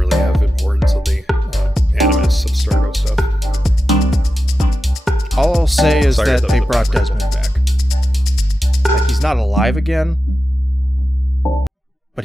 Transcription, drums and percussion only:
0.11 open hi-hat
0.35 kick
0.59 open hi-hat
0.82 kick
1.06 open hi-hat
1.29 kick, cross-stick
1.53 open hi-hat
1.77 kick, shaker
2.00 open hi-hat
2.12 shaker
2.24 kick, shaker
2.48 open hi-hat
2.59 shaker
2.71 kick, shaker
2.95 open hi-hat
3.07 shaker
3.18 kick, cross-stick, shaker
3.42 open hi-hat
3.54 shaker
3.66 kick, shaker
3.78 shaker
3.89 open hi-hat
4.01 shaker
4.13 kick, shaker
4.25 shaker
4.36 open hi-hat
4.48 shaker
4.60 kick, shaker
4.72 shaker
4.84 open hi-hat
4.96 shaker
5.07 kick, cross-stick, shaker
5.19 shaker
5.31 open hi-hat
5.43 shaker
5.55 kick, shaker
5.78 open hi-hat
5.90 shaker
6.02 kick, shaker
6.25 open hi-hat
6.37 shaker
6.49 kick, shaker
6.73 open hi-hat
6.85 shaker
6.96 kick, cross-stick, shaker
7.20 open hi-hat
7.32 shaker
7.44 shaker
7.67 open hi-hat
7.79 shaker
7.91 shaker
8.03 shaker
8.14 open hi-hat
8.26 shaker
8.38 shaker
8.50 shaker
8.62 open hi-hat
8.74 open hi-hat, shaker
8.85 cross-stick, shaker
8.97 shaker
9.09 open hi-hat
9.21 shaker
9.56 open hi-hat
10.04 open hi-hat
10.51 open hi-hat
10.98 open hi-hat
11.45 open hi-hat

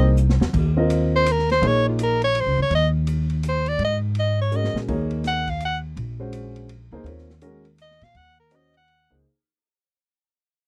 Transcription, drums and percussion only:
0.17 hi-hat pedal
0.29 snare
0.41 snare
0.54 kick, crash
0.90 hi-hat pedal, ride
1.26 hi-hat pedal, ride
1.39 snare
1.50 snare, ride
1.63 ride
1.99 hi-hat pedal, ride
2.22 ride
2.35 ride
2.71 ride
3.07 hi-hat pedal, ride
3.30 ride
3.43 hi-hat pedal, ride
3.66 ride
3.79 ride
4.15 ride
4.51 hi-hat pedal
4.64 snare
4.76 snare
4.88 kick, crash
5.11 ride
5.24 snare, hi-hat pedal, ride
5.47 kick, ride
5.60 hi-hat pedal, ride
5.97 ride
6.33 hi-hat pedal, ride
6.56 ride
6.69 ride
7.06 ride
7.18 snare
7.30 snare
7.41 hi-hat pedal, ride
7.65 ride
7.78 hi-hat pedal, ride
7.91 snare
8.01 snare, ride
8.15 ride
8.51 hi-hat pedal, ride
8.74 ride
8.88 ride

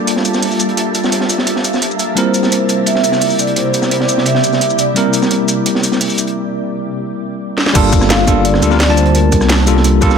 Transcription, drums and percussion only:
0.07 closed hi-hat
0.16 snare
0.25 closed hi-hat, shaker
0.34 snare, shaker
0.42 closed hi-hat, open hi-hat
0.51 shaker
0.59 closed hi-hat, shaker
0.69 closed hi-hat
0.77 closed hi-hat
0.95 closed hi-hat, shaker
1.04 snare, shaker
1.12 closed hi-hat
1.20 snare
1.30 closed hi-hat, shaker
1.38 snare
1.47 closed hi-hat
1.56 snare
1.64 closed hi-hat, shaker
1.73 snare, shaker
1.82 closed hi-hat
1.91 shaker
1.99 closed hi-hat, shaker
2.17 closed hi-hat
2.34 closed hi-hat, shaker
2.43 snare, shaker
2.52 closed hi-hat
2.69 closed hi-hat, shaker
2.86 closed hi-hat
2.95 snare
3.04 closed hi-hat, shaker
3.12 snare, shaker
3.21 closed hi-hat, open hi-hat
3.30 shaker
3.39 closed hi-hat, shaker
3.47 closed hi-hat
3.56 closed hi-hat
3.74 closed hi-hat, shaker
3.82 snare, shaker
3.91 closed hi-hat
4.00 snare
4.08 closed hi-hat, shaker
4.18 snare
4.26 closed hi-hat
4.35 snare
4.44 closed hi-hat, shaker
4.53 snare, shaker
4.61 closed hi-hat
4.70 shaker
4.79 closed hi-hat, shaker
4.96 closed hi-hat
5.14 closed hi-hat, shaker
5.22 snare, shaker
5.31 closed hi-hat
5.48 closed hi-hat, shaker
5.66 closed hi-hat
5.75 snare
5.83 closed hi-hat, shaker
5.92 snare, shaker
6.01 closed hi-hat, open hi-hat
6.10 shaker
6.18 closed hi-hat, shaker
6.27 closed hi-hat
7.58 snare
7.66 snare
7.75 kick, closed hi-hat, crash
7.93 kick, closed hi-hat, shaker
8.01 cross-stick, snare, shaker
8.10 snare, closed hi-hat
8.27 kick, closed hi-hat, shaker
8.45 closed hi-hat
8.54 cross-stick, snare
8.62 closed hi-hat, shaker
8.71 snare, shaker
8.80 snare, closed hi-hat, open hi-hat
8.97 closed hi-hat, shaker
9.06 closed hi-hat
9.15 closed hi-hat
9.32 kick, closed hi-hat, shaker
9.41 cross-stick, snare, shaker
9.49 snare, closed hi-hat
9.58 snare
9.67 closed hi-hat, shaker
9.77 snare
9.84 closed hi-hat
10.02 kick, closed hi-hat, shaker
10.11 snare, shaker

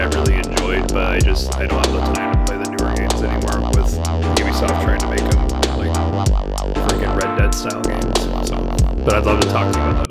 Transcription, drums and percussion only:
0.12 snare, closed hi-hat
0.26 kick, closed hi-hat
0.44 closed hi-hat
0.57 snare, closed hi-hat
0.89 closed hi-hat
1.21 kick, closed hi-hat
1.52 closed hi-hat
1.70 snare
1.84 snare, closed hi-hat
2.15 closed hi-hat
2.34 kick
2.47 closed hi-hat
2.65 closed hi-hat
2.79 closed hi-hat
2.96 closed hi-hat
3.10 snare, closed hi-hat
3.42 closed hi-hat
3.48 closed hi-hat
3.52 closed hi-hat
3.73 kick, closed hi-hat
4.05 closed hi-hat
4.23 snare
4.37 snare, closed hi-hat
4.68 closed hi-hat
4.86 kick
5.00 closed hi-hat
5.18 snare, closed hi-hat
5.32 kick, closed hi-hat
5.49 closed hi-hat
5.63 snare, closed hi-hat
5.95 closed hi-hat
6.26 kick, closed hi-hat
6.58 closed hi-hat
6.76 snare
6.89 snare, closed hi-hat
7.21 closed hi-hat
7.39 kick
7.53 closed hi-hat
7.70 closed hi-hat
7.84 closed hi-hat
8.02 closed hi-hat
8.15 snare, closed hi-hat
8.47 closed hi-hat
8.79 kick, closed hi-hat
9.10 closed hi-hat
9.28 snare
9.42 snare, closed hi-hat
9.73 closed hi-hat
9.91 kick

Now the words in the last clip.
I really enjoyed, but I just I don't have the time to play the newer games anymore with Ubisoft trying to make them like freaking Red Dead style games. So, but I'd love to talk to you about that